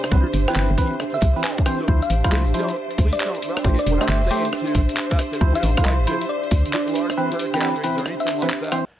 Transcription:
Already playing: D4 G4 C5 E5
0.03 cross-stick, maracas
0.11 C2 E3 C4 B4, kick, maracas
0.26 maracas
0.33 G1, open hi-hat, maracas
0.48 E3 C4 B4 G5, cross-stick, maracas
0.55 G1 E3 C4 B4 G5, clap, maracas
0.70 G1, maracas
0.77 E3 C4 B4, kick, open hi-hat, maracas
0.93 maracas
1.00 cross-stick, maracas
1.14 E5, maracas
1.21 C2, kick, open hi-hat, maracas
1.36 E3 C4 B4, maracas
1.44 clap, open hi-hat, maracas
1.58 kick, maracas
1.66 E3 C4 C5, cross-stick, open hi-hat, maracas
1.80 maracas
1.87 D2 F3 E4 C5, kick, maracas
2.02 F5, closed hi-hat, maracas
2.10 A1, open hi-hat, maracas
2.24 F3 E4 C5 F5, kick, cross-stick, closed hi-hat, maracas
2.32 C2 F3 E4 C5, clap, maracas
2.46 A1, maracas
2.54 F3 E4 C5, open hi-hat, maracas
2.69 closed hi-hat, maracas
2.76 maracas
2.91 closed hi-hat, maracas
2.98 D2, kick, open hi-hat, maracas
3.13 D5, closed hi-hat, maracas
3.20 D5, clap, maracas
3.35 closed hi-hat, maracas
3.42 open hi-hat, maracas
3.57 cross-stick, closed hi-hat, maracas
3.64 A1 A3 G4 C5, kick, maracas
3.79 D5, closed hi-hat, maracas
3.86 E1, open hi-hat, maracas
4.01 A3 G4 C5 E5, cross-stick, closed hi-hat, maracas
4.09 G1 A3 G4 C5, clap, maracas
4.23 E1, maracas
4.30 A3 G4 C5, open hi-hat, maracas
4.45 closed hi-hat, maracas
4.52 cross-stick, maracas
4.67 closed hi-hat, maracas
4.75 A1, kick, open hi-hat, maracas
4.89 closed hi-hat, maracas
4.97 clap, open hi-hat, maracas
5.11 kick, closed hi-hat, maracas
5.19 cross-stick, open hi-hat, maracas
5.33 closed hi-hat, maracas
5.41 D2 F3 E4 C5, kick, maracas
5.55 F5, closed hi-hat, maracas
5.63 A1, open hi-hat, maracas
5.77 F3 E4 C5 F5, kick, cross-stick, closed hi-hat, maracas
5.85 C2 F3 E4 C5, clap, maracas
5.99 A1, maracas
6.07 F3 E4 C5, open hi-hat, maracas
6.21 closed hi-hat, maracas
6.29 D5, maracas
6.44 closed hi-hat, maracas
6.51 D2, kick, open hi-hat, maracas
6.66 closed hi-hat, maracas
6.73 D5, clap, maracas
6.88 closed hi-hat, maracas
6.95 open hi-hat, maracas
7.10 cross-stick, closed hi-hat, maracas
7.18 E3 C4 B4, maracas
7.32 closed hi-hat, maracas
7.39 open hi-hat, maracas
7.54 E3 C4 B4 G5, cross-stick, closed hi-hat, maracas
7.61 E3 C4 B4 G5, clap, maracas
7.76 closed hi-hat, maracas
7.84 E3 C4 B4, open hi-hat, maracas
7.98 closed hi-hat, maracas
8.06 cross-stick, maracas
8.20 E5, closed hi-hat, maracas
8.28 clap, open hi-hat, maracas
8.41 E3 C4 B4, closed hi-hat, maracas
8.50 clap, open hi-hat, maracas
8.64 closed hi-hat, maracas
8.72 E3 C4 C5, cross-stick, open hi-hat, maracas

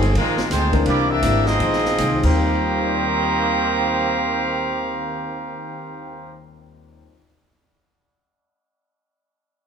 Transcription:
Already playing: G1 C3 D#3 G#3 C4 G4 G#4
0.02 ride
0.15 A#1 A#2 D#3 F3 G#3 A#3 C4 D#4 F4 A#4, kick, ride
0.37 snare
0.50 D2 A#2 D#3 F3 G#3 C4 D#4 F4 C5, kick, snare, hi-hat pedal, ride
0.72 E3 A#3 C4 D4 A#4, kick, ride
0.86 C2 C3 E3 G3 A#3 D4 E4 G4 D5, kick, ride
1.08 G3 A#3 D4 E4 G4 A#4 E5
1.23 G#1 C3 E3 A#3 C4 D4 G4, kick, hi-hat pedal, ride
1.46 F3 G#3 C4 D#4 F4 G#4 D#5, snare
1.60 A#1 A#2 D#3 G#3 C4, kick, ride
1.73 snare
1.85 snare
1.98 C2 A#2 D#3 G#3 C4, kick, hi-hat pedal, ride
2.12 D#2
2.18 D#3
2.22 D#2 D#3 G3 A#3 C4 G4 C5 F5 A#5, kick, crash
2.28 C4 F4
2.37 G4
2.79 A#4
2.87 D5
2.96 F5
3.05 A#5
3.14 D6
3.25 F6
3.37 A#6

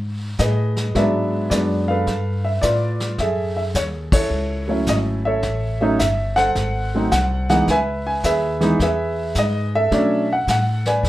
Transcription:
Already playing: G#2
0.38 A2 G#4 B4 D#5, kick, snare, hi-hat pedal
0.77 snare
0.95 G#2 F#3 G#3 B3 D4 B4 E5, brush sweep, kick, snare
1.50 F#2 F#3 G#3 B3 D4 D5, kick, snare, hi-hat pedal
1.88 A4 B4 F5
2.07 G2, brush sweep, kick, snare
2.45 E5
2.61 A2 F4 B4 D5, kick, snare, hi-hat pedal
3.00 snare
3.18 F#2 G#4 A4 E5, brush sweep, kick, snare
3.57 E5
3.74 D#2 C#5, kick, snare, hi-hat pedal
4.12 E4 A4 C#5, kick, crash
4.30 C#2, brush sweep
4.68 F#3 A3 C#4 E4
4.86 G#1 D#5, kick, snare, hi-hat pedal
5.25 A4 C#5 E5
5.43 A1, brush sweep, kick, snare
5.81 F#3 A3 C#4 D#4 E5
5.99 G1 E5, kick, snare, hi-hat pedal
6.36 A4 C5 F#5, snare
6.55 G#1, brush sweep, kick, snare
6.95 F#3 A3 C4 D#4
7.11 C2 F#5, kick, snare, hi-hat pedal
7.49 E3 G#3 B3 D#4 F#5, snare
7.68 C#2 B4 E5 G#5, brush sweep, kick, snare
8.07 G#5
8.24 D#2 G#4 B4 E5, kick, snare, hi-hat pedal
8.60 E3 G#3 B3 D#4, snare
8.79 E2 G#4 B4 E5, brush sweep, kick, snare
9.35 G#2 D#5, kick, snare, hi-hat pedal
9.75 A4 E5
9.91 B2 F#3 A3 C#4 D4, brush sweep, kick, snare
10.33 F#5
10.47 A2 F#5, kick, snare, hi-hat pedal
10.86 B4 D5 G#5, snare
11.03 E2, brush sweep, kick, snare

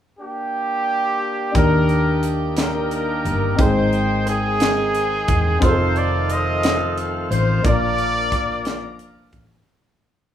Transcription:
0.19 A#3 D4 G4
1.52 D#2 D#3 A#3 D4 G4, kick, closed hi-hat
1.56 G4 A#4 D5
1.89 closed hi-hat
2.23 closed hi-hat
2.57 D4 G4 A#4, snare, closed hi-hat
2.91 closed hi-hat
3.25 G1, closed hi-hat
3.55 G#1 G#2 G#3 C4 D#4 G5, kick, closed hi-hat
3.59 D#4 G#4 C5 G5
3.93 closed hi-hat
4.26 C4 D#4 G#4, closed hi-hat
4.60 snare, closed hi-hat
4.95 closed hi-hat
5.28 E1, kick, closed hi-hat
5.59 F1 F3 A3 C4 D#4 F4 C5, kick, closed hi-hat
5.64 D#4 G#4 A4 C5
5.70 A4
5.96 D5, closed hi-hat
6.30 A4 C5 D#5, closed hi-hat
6.63 snare, closed hi-hat
6.98 closed hi-hat
7.31 A1 C5, closed hi-hat
7.62 A#1 A#2 A#3 D4 F4, kick, closed hi-hat
7.66 F4 A#4 D5
7.99 closed hi-hat
8.32 kick, closed hi-hat
8.65 snare, closed hi-hat
8.99 closed hi-hat
9.33 A1, kick, closed hi-hat

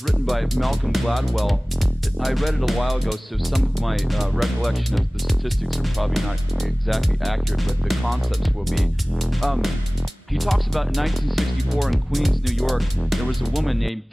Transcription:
0.07 E1, kick, closed hi-hat
0.29 closed hi-hat
0.51 closed hi-hat
0.62 snare
0.73 closed hi-hat
0.94 B1, snare, closed hi-hat
1.16 closed hi-hat
1.28 closed hi-hat
1.38 closed hi-hat
1.49 kick
1.60 E1
1.71 closed hi-hat, shaker
1.81 kick, closed hi-hat
2.03 kick, closed hi-hat, shaker
2.25 closed hi-hat
2.37 snare
2.47 E1, closed hi-hat
2.68 snare, closed hi-hat
2.90 closed hi-hat
3.02 closed hi-hat
3.12 closed hi-hat
3.34 E1
3.45 closed hi-hat, shaker
3.55 E1, kick, closed hi-hat
3.77 closed hi-hat
3.99 closed hi-hat
4.10 snare
4.21 closed hi-hat
4.42 B1, snare, closed hi-hat
4.64 closed hi-hat
4.76 closed hi-hat
4.86 A#1, closed hi-hat
4.97 kick
5.08 E1
5.19 closed hi-hat, shaker
5.29 kick, closed hi-hat
5.51 kick, closed hi-hat, shaker
5.73 closed hi-hat
5.84 snare
5.94 E1, closed hi-hat
6.16 snare, closed hi-hat
6.38 closed hi-hat
6.50 closed hi-hat
6.60 closed hi-hat
6.93 closed hi-hat, shaker
7.03 E1, kick, closed hi-hat
7.25 closed hi-hat
7.47 closed hi-hat
7.58 snare
7.69 closed hi-hat
7.90 B1, snare, closed hi-hat
8.12 closed hi-hat
8.24 closed hi-hat
8.34 closed hi-hat
8.45 kick
8.56 E1
8.67 closed hi-hat, shaker
8.77 kick, closed hi-hat
8.99 kick, closed hi-hat, shaker
9.21 closed hi-hat
9.32 snare
9.43 E1, closed hi-hat
9.64 snare, closed hi-hat
9.86 closed hi-hat
9.97 closed hi-hat
10.08 closed hi-hat
10.29 E1
10.41 closed hi-hat, shaker
10.51 E1, kick, closed hi-hat
10.73 closed hi-hat
10.94 closed hi-hat
11.06 snare
11.16 closed hi-hat
11.38 B1, snare, closed hi-hat
11.60 closed hi-hat
11.71 closed hi-hat
11.82 closed hi-hat
11.93 kick
12.03 E1
12.15 closed hi-hat, shaker
12.25 kick, closed hi-hat
12.47 kick, closed hi-hat, shaker
12.58 closed hi-hat
12.69 closed hi-hat
12.80 snare
12.90 E1, closed hi-hat
13.12 snare, closed hi-hat
13.34 closed hi-hat
13.45 closed hi-hat
13.56 F#1, closed hi-hat

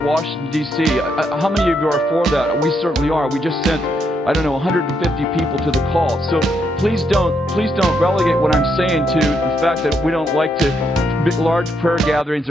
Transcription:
Already playing: A#2 D4 F4 A#4
0.17 closed hi-hat
0.53 closed hi-hat
0.71 D4 F4 A#4, closed hi-hat
0.86 D5, kick, snare, clap, closed hi-hat
1.06 D4 F4 A4
1.22 closed hi-hat
1.41 closed hi-hat
1.56 E5, kick, closed hi-hat
1.90 D4 F4 A#4 D5, closed hi-hat
2.26 D5, kick, snare, clap, closed hi-hat
2.46 D4 F4 A#4
2.62 A#4, closed hi-hat
2.95 D3 D4 F4 A4, kick, closed hi-hat
3.31 closed hi-hat
3.49 D4 F4 G4
3.65 kick, snare, clap, closed hi-hat
3.83 D4 F4 C5
4.00 closed hi-hat
4.35 kick, snare
4.68 D4 F4 A4 A5, high tom
4.89 high tom
5.04 G5, kick, mid tom
5.23 D4 F4 A4 F5
5.39 F5, floor tom
5.58 floor tom
5.73 F1 C4 F4 G4, kick, closed hi-hat
6.09 closed hi-hat
6.28 C4 F4 A#4
6.43 A#4, kick, snare, clap, closed hi-hat
6.62 C4 F4 A#4
6.78 F1, closed hi-hat
6.98 closed hi-hat
7.13 F1 C5, kick, closed hi-hat
7.47 C4 F4 G4, closed hi-hat
7.82 G1 C5, kick, snare, clap, closed hi-hat
8.02 C4 F4 A4
8.18 A#1 C5, closed hi-hat
8.52 C2 C3 C4 E4 G4 E5, kick, closed hi-hat
8.89 closed hi-hat
9.07 C4 E4 G4, closed hi-hat
9.22 kick, snare, clap, closed hi-hat
9.41 C4 E4 G4
9.58 closed hi-hat
9.76 snare, closed hi-hat
9.92 kick, closed hi-hat
10.27 C4 E4 G4, closed hi-hat
10.61 C2, kick, snare, clap, closed hi-hat
10.80 C4 E4 A4
10.96 A#1 A#2 D4 F4 A#4, kick, closed hi-hat
11.31 closed hi-hat
11.66 closed hi-hat
11.83 D4 F4 A#4
11.99 D5, kick, snare, clap, closed hi-hat

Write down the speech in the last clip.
Washington, D.C.? Uh, uh, how many of you are for that? We certainly are. We just sent I don't know, 150 people to the call. So please don't, please don't relegate what I'm saying to the fact that we don't like to large prayer gatherings